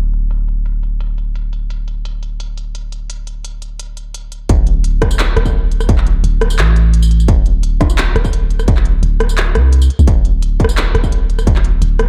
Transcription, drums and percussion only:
0.14 closed hi-hat
0.31 closed hi-hat
0.48 closed hi-hat
0.66 closed hi-hat
0.83 closed hi-hat
1.01 closed hi-hat
1.18 closed hi-hat
1.35 closed hi-hat
1.53 closed hi-hat
1.70 closed hi-hat
1.88 closed hi-hat
2.05 closed hi-hat
2.23 closed hi-hat
2.40 closed hi-hat
2.58 closed hi-hat
2.75 closed hi-hat
2.92 closed hi-hat
3.10 closed hi-hat
3.27 closed hi-hat
3.45 closed hi-hat
3.62 closed hi-hat
3.79 closed hi-hat
3.97 closed hi-hat
4.14 closed hi-hat
4.32 closed hi-hat
4.49 kick, closed hi-hat
4.67 closed hi-hat
4.84 closed hi-hat
5.02 kick, cross-stick, closed hi-hat
5.11 tambourine
5.19 clap, closed hi-hat, tambourine
5.37 cross-stick, closed hi-hat
5.46 kick, tambourine
5.72 closed hi-hat
5.80 cross-stick, tambourine
5.89 kick, closed hi-hat
5.98 clap
6.07 closed hi-hat
6.24 closed hi-hat
6.41 cross-stick, closed hi-hat
6.50 tambourine
6.59 clap, closed hi-hat
6.76 closed hi-hat
6.94 closed hi-hat
7.02 tambourine
7.11 closed hi-hat
7.20 tambourine
7.28 kick, closed hi-hat
7.46 closed hi-hat
7.63 closed hi-hat
7.81 kick, cross-stick, closed hi-hat
7.90 tambourine
7.98 clap, closed hi-hat, tambourine
8.16 cross-stick, closed hi-hat
8.25 kick, tambourine
8.33 closed hi-hat
8.50 closed hi-hat
8.59 cross-stick, tambourine
8.68 kick, closed hi-hat
8.77 clap
8.85 closed hi-hat
9.03 closed hi-hat
9.20 cross-stick, closed hi-hat
9.29 tambourine
9.38 clap, closed hi-hat
9.55 cross-stick, closed hi-hat
9.73 closed hi-hat
9.82 tambourine
9.90 closed hi-hat
9.99 tambourine
10.08 kick, closed hi-hat
10.25 closed hi-hat
10.42 closed hi-hat
10.60 kick, closed hi-hat
10.64 cross-stick
10.69 tambourine
10.77 clap, closed hi-hat, tambourine
10.95 cross-stick, closed hi-hat
11.04 kick, tambourine
11.12 closed hi-hat
11.30 closed hi-hat
11.39 cross-stick, tambourine
11.47 kick, closed hi-hat
11.56 clap
11.64 closed hi-hat
11.82 closed hi-hat
11.99 cross-stick, closed hi-hat

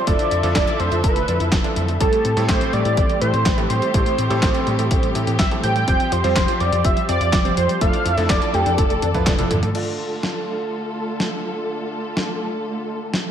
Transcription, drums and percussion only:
0.07 kick, closed hi-hat
0.19 closed hi-hat
0.31 closed hi-hat
0.43 closed hi-hat
0.55 kick, snare, clap, closed hi-hat
0.68 closed hi-hat
0.80 closed hi-hat
0.92 closed hi-hat
1.04 kick, closed hi-hat
1.16 closed hi-hat
1.28 closed hi-hat
1.40 closed hi-hat
1.52 kick, snare, clap, closed hi-hat
1.64 closed hi-hat
1.76 closed hi-hat
1.88 closed hi-hat
2.00 kick, closed hi-hat
2.13 closed hi-hat
2.25 closed hi-hat
2.37 closed hi-hat
2.49 kick, snare, clap, closed hi-hat
2.61 closed hi-hat
2.73 closed hi-hat
2.85 closed hi-hat
2.97 kick, closed hi-hat
3.09 closed hi-hat
3.22 closed hi-hat
3.34 closed hi-hat
3.46 kick, snare, clap, closed hi-hat
3.58 closed hi-hat
3.70 closed hi-hat
3.82 closed hi-hat
3.94 kick, closed hi-hat
4.06 closed hi-hat
4.18 closed hi-hat
4.30 closed hi-hat
4.42 kick, snare, clap, closed hi-hat
4.55 closed hi-hat
4.67 closed hi-hat
4.79 closed hi-hat
4.91 kick, closed hi-hat
5.03 closed hi-hat
5.15 closed hi-hat
5.27 closed hi-hat
5.39 kick, snare, clap, closed hi-hat
5.51 closed hi-hat
5.64 closed hi-hat
5.76 closed hi-hat
5.88 kick, closed hi-hat
6.00 closed hi-hat
6.12 closed hi-hat
6.24 closed hi-hat
6.36 kick, snare, clap, closed hi-hat
6.48 closed hi-hat
6.60 closed hi-hat
6.73 closed hi-hat
6.85 kick, closed hi-hat
6.97 closed hi-hat
7.09 closed hi-hat
7.21 closed hi-hat
7.33 kick, snare, clap, closed hi-hat
7.45 closed hi-hat
7.57 closed hi-hat
7.69 closed hi-hat
7.81 kick, closed hi-hat
7.93 closed hi-hat
8.06 closed hi-hat
8.18 closed hi-hat
8.30 kick, snare, clap, closed hi-hat
8.42 closed hi-hat
8.54 closed hi-hat
8.66 closed hi-hat
8.78 kick, closed hi-hat
8.90 closed hi-hat
9.02 closed hi-hat, high tom
9.14 kick, closed hi-hat
9.27 kick, snare, clap, closed hi-hat, mid tom
9.39 closed hi-hat, mid tom
9.51 closed hi-hat, mid tom
9.63 closed hi-hat, mid tom
9.75 crash
10.23 snare
11.20 snare
12.17 snare
13.14 snare

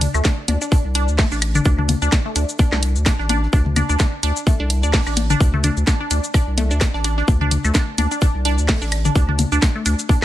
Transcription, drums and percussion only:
0.01 closed hi-hat, mid tom, cabasa, shaker
0.14 cabasa, claves
0.25 kick, snare, cabasa, shaker
0.48 closed hi-hat, high conga, shaker
0.61 cabasa
0.72 kick, shaker
0.95 closed hi-hat, shaker
1.08 cabasa
1.18 kick, snare, open hi-hat, high conga
1.32 cabasa
1.42 closed hi-hat, claves, shaker
1.55 closed hi-hat, mid tom, cabasa
1.65 kick, shaker
1.79 mid tom
1.89 closed hi-hat, mid tom, high conga, cabasa, shaker
2.02 cabasa
2.12 kick, snare, cabasa, shaker
2.36 closed hi-hat, cabasa, shaker
2.49 cabasa
2.59 kick, high conga, shaker
2.72 snare, claves
2.83 closed hi-hat, shaker
2.96 cabasa
3.06 kick, snare, shaker
3.19 snare
3.29 closed hi-hat, high conga, shaker
3.43 snare
3.53 kick, shaker
3.66 mid tom
3.76 closed hi-hat, mid tom, high conga, cabasa, claves, shaker
3.89 cabasa
3.99 kick, snare, cabasa, shaker
4.23 closed hi-hat, shaker
4.36 cabasa
4.47 kick, high conga, shaker
4.70 closed hi-hat, shaker
4.83 cabasa
4.93 kick, snare, open hi-hat
5.07 cabasa, claves
5.17 closed hi-hat, high conga, shaker
5.30 closed hi-hat, mid tom, cabasa
5.41 kick, shaker
5.54 mid tom
5.64 closed hi-hat, mid tom, cabasa, shaker
5.77 cabasa
5.87 kick, snare, high conga, cabasa, shaker
6.11 closed hi-hat, cabasa, shaker
6.24 cabasa
6.34 kick, claves, shaker
6.58 closed hi-hat, high conga, shaker
6.71 cabasa
6.81 kick, snare, shaker
6.94 snare
7.04 closed hi-hat, shaker
7.18 snare
7.28 kick, high conga, shaker
7.41 mid tom
7.51 closed hi-hat, mid tom, cabasa, shaker
7.65 cabasa, claves
7.74 kick, snare, cabasa, shaker
7.98 closed hi-hat, high conga, shaker
8.11 cabasa
8.21 kick, shaker
8.45 closed hi-hat, shaker
8.58 cabasa
8.69 kick, snare, open hi-hat, high conga
8.82 cabasa
8.92 closed hi-hat, claves, shaker
9.05 closed hi-hat, mid tom, cabasa
9.15 kick, shaker
9.29 mid tom
9.39 closed hi-hat, mid tom, high conga, cabasa, shaker
9.52 cabasa
9.62 kick, snare, cabasa, shaker
9.86 closed hi-hat, cabasa, shaker
9.99 cabasa
10.09 kick, high conga, shaker

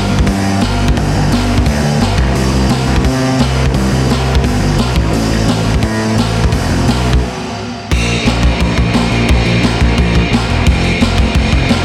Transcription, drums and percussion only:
0.19 kick
0.26 kick, open hi-hat
0.61 snare, open hi-hat
0.88 kick
0.97 kick, open hi-hat
1.32 snare, open hi-hat
1.58 kick
1.66 kick, open hi-hat
2.01 snare, open hi-hat
2.18 kick
2.35 open hi-hat
2.69 snare, open hi-hat
2.96 kick
3.05 kick, open hi-hat
3.39 snare, open hi-hat
3.66 kick
3.74 kick, open hi-hat
4.10 snare, open hi-hat
4.35 kick
4.44 kick, open hi-hat
4.78 snare, open hi-hat
4.96 kick
5.13 open hi-hat
5.48 snare, open hi-hat
5.74 kick
5.83 kick, open hi-hat
6.18 snare, open hi-hat
6.44 kick
6.52 kick, open hi-hat
6.88 snare, open hi-hat
7.13 kick
7.91 kick, crash
8.09 crash
8.26 snare, crash
8.43 kick, crash
8.60 kick, crash
8.77 kick, crash
8.94 snare, crash
9.12 crash
9.28 kick, crash
9.46 crash
9.63 snare, crash
9.81 kick, crash
9.98 kick, crash
10.15 kick, crash
10.33 snare, crash
10.50 crash
10.67 kick, crash
10.84 crash
11.01 snare, crash
11.18 kick, crash
11.35 kick, crash
11.53 kick, crash
11.69 snare, crash

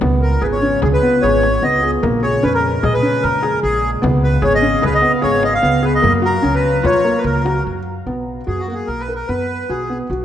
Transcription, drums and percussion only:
0.01 frame drum
0.82 frame drum
1.43 frame drum
2.03 frame drum
2.83 frame drum
3.43 frame drum
4.04 frame drum
4.83 frame drum
5.43 frame drum
6.03 frame drum
6.85 frame drum
7.46 frame drum

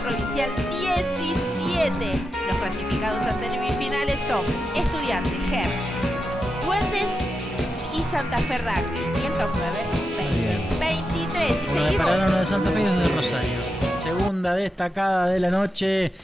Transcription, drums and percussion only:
0.10 snare
0.18 kick, closed hi-hat
0.38 closed hi-hat
0.57 kick, snare, closed hi-hat
0.77 closed hi-hat
0.96 kick, closed hi-hat
1.16 closed hi-hat
1.35 kick, snare, closed hi-hat
1.55 closed hi-hat
1.65 snare
1.74 kick, closed hi-hat
1.94 closed hi-hat
2.13 kick, snare, closed hi-hat
2.33 closed hi-hat
2.52 kick, closed hi-hat
2.72 closed hi-hat
2.91 kick, snare, closed hi-hat
3.11 closed hi-hat
3.21 snare
3.30 kick, closed hi-hat
3.50 snare, closed hi-hat
3.68 kick, snare, closed hi-hat
3.88 closed hi-hat
4.08 kick, closed hi-hat
4.28 closed hi-hat
4.47 kick, snare, closed hi-hat
4.67 closed hi-hat
4.77 snare
4.86 kick, closed hi-hat
5.05 closed hi-hat
5.25 kick, snare, closed hi-hat
5.44 closed hi-hat
5.63 kick, crash
5.83 closed hi-hat
6.02 kick, snare, closed hi-hat
6.22 closed hi-hat
6.42 kick, closed hi-hat
6.61 closed hi-hat
6.81 kick, snare, closed hi-hat
7.00 closed hi-hat
7.20 kick, closed hi-hat
7.39 closed hi-hat
7.58 kick, snare, closed hi-hat
7.78 closed hi-hat
7.98 kick, closed hi-hat
8.18 closed hi-hat
8.37 kick, snare, closed hi-hat
8.57 closed hi-hat
8.76 kick, closed hi-hat
8.96 closed hi-hat
9.15 kick, snare, closed hi-hat
9.35 closed hi-hat
9.54 kick, closed hi-hat
9.74 closed hi-hat
9.93 kick, snare, closed hi-hat
10.13 closed hi-hat
10.32 kick, closed hi-hat
10.51 closed hi-hat
10.70 kick, snare, closed hi-hat
10.90 closed hi-hat
11.10 kick, closed hi-hat
11.30 closed hi-hat
11.49 kick, snare, closed hi-hat
11.69 closed hi-hat
11.88 kick, closed hi-hat
12.08 closed hi-hat
12.27 kick, snare, closed hi-hat
12.46 closed hi-hat
12.65 kick, closed hi-hat
12.85 closed hi-hat
13.04 kick, snare, closed hi-hat
13.23 closed hi-hat
13.42 kick, closed hi-hat
13.62 closed hi-hat
13.81 kick, snare, closed hi-hat
14.01 closed hi-hat
14.19 kick, closed hi-hat

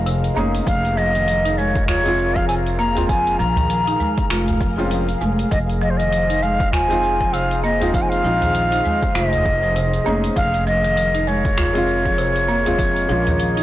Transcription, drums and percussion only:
0.06 open hi-hat, shaker
0.24 open hi-hat
0.37 shaker
0.55 open hi-hat, shaker
0.67 kick, open hi-hat, shaker
0.85 open hi-hat
0.98 shaker
1.15 open hi-hat, shaker
1.28 open hi-hat, shaker
1.45 open hi-hat
1.58 shaker
1.75 kick, open hi-hat, shaker
1.88 finger snap, open hi-hat, udu, shaker
2.06 open hi-hat
2.18 shaker
2.36 kick, shaker
2.49 open hi-hat, shaker
2.67 open hi-hat
2.79 shaker
2.97 open hi-hat, udu, shaker
3.09 kick, open hi-hat, shaker
3.27 open hi-hat
3.40 shaker
3.56 open hi-hat, udu, shaker
3.70 open hi-hat, shaker
3.87 open hi-hat
4.00 udu, shaker
4.18 kick, open hi-hat, shaker
4.30 finger snap, open hi-hat, shaker
4.48 open hi-hat, udu
4.61 kick, shaker
4.78 shaker
4.91 open hi-hat, shaker
5.09 open hi-hat
5.21 shaker
5.39 open hi-hat, shaker
5.52 kick, open hi-hat, shaker
5.69 open hi-hat
5.82 shaker
6.00 open hi-hat, shaker
6.12 open hi-hat, shaker
6.30 open hi-hat
6.43 shaker
6.60 kick, open hi-hat, shaker
6.73 finger snap, open hi-hat, udu, shaker
6.91 open hi-hat
7.03 shaker
7.21 kick, shaker
7.34 open hi-hat, shaker
7.51 open hi-hat
7.64 shaker
7.81 open hi-hat, udu, shaker
7.94 kick, open hi-hat, shaker
8.12 open hi-hat
8.25 shaker
8.42 open hi-hat, udu, shaker
8.55 open hi-hat, shaker
8.72 open hi-hat
8.85 udu, shaker
9.03 kick, open hi-hat, shaker
9.15 finger snap, open hi-hat, shaker
9.33 open hi-hat, udu
9.46 kick, shaker
9.63 shaker
9.76 open hi-hat, shaker
9.93 open hi-hat
10.06 shaker
10.24 open hi-hat, shaker
10.37 kick, open hi-hat, shaker
10.54 open hi-hat
10.67 shaker
10.84 open hi-hat, shaker
10.97 open hi-hat, shaker
11.15 open hi-hat
11.28 shaker
11.45 kick, open hi-hat, shaker
11.58 finger snap, open hi-hat, udu, shaker
11.75 open hi-hat
11.88 shaker
12.05 kick, shaker
12.18 open hi-hat, shaker
12.36 open hi-hat
12.49 shaker
12.66 open hi-hat, udu, shaker
12.79 kick, open hi-hat, shaker
12.96 open hi-hat
13.09 shaker
13.27 open hi-hat, udu, shaker
13.39 open hi-hat, shaker
13.57 open hi-hat

